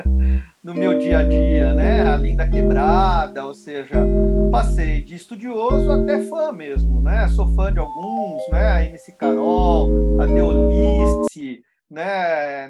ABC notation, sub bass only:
X:1
M:4/4
L:1/16
Q:"Swing 16ths" 1/4=85
K:Fdor
V:1 name="Sub bass" clef=bass
C,,2 z4 B,,,4- B,,, G,,, ^F,,,4 | F,,,2 z4 G,,,4- G,,, F,,, z4 | F,,,2 z4 =A,,,4- A,,, F,,, z4 | B,,,2 z4 A,,,4- A,,, B,,,4 z |]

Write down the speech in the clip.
no meu dia a dia, né? A linda quebrada, ou seja, passei de estudioso até fã mesmo, né? Sou fã de alguns, né? A MC Carol, a Deolice, né?